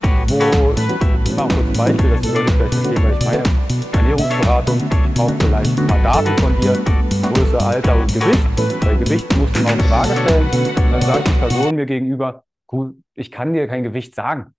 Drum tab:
CC |----------------|----------------|----------------|----------------|
HH |x-oox-oxx-oxx-ox|x-oxx-oxx-oxx-ox|x-oox-oxx-oxx-ox|x-oxx-oxx-oxx-ox|
CP |----------------|----------------|----------------|----------------|
SD |----o-------o---|----o------oo---|----o-------o---|----o------oo---|
BD |o---o---o---o---|o---o---o---o---|o---o---o---o---|o---o---o---o---|

CC |----------------|x---------------|
HH |x-oox-oxx-oxx-ox|x-oxx-oxx-oxx-ox|
CP |--------------xx|----------------|
SD |----o-------o---|----o------oo---|
BD |o---o---o---o---|o---o---o---o---|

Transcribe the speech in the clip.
wo, ich mache mal kurz ein Beispiel, dass die Leute vielleicht verstehen, was ich meine. Ernährungsberatung, ich brauche vielleicht ein paar Daten von dir, Größe, Alter und Gewicht, weil Gewicht musst du mal auf die Waage stellen und dann sagt die Person mir gegenüber, gut, ich kann dir kein Gewicht sagen.